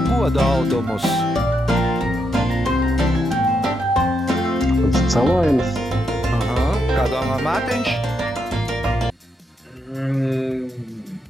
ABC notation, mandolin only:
X:1
M:4/4
L:1/8
Q:1/4=184
K:F
V:1 name="Mandolin"
e2 z f e f g e | f _g =g a b d f b | c' b a _a g c e g | a2 g e f A z2 |
z2 [CFca] z3 [CFca] z | z2 [CEcg] z3 [CEcg] z | z2 [B,Fdb] z3 [B,Fdb] z |]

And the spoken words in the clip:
goda audumus. Celainas. Aha, kā domā Mārtiņš? Mm,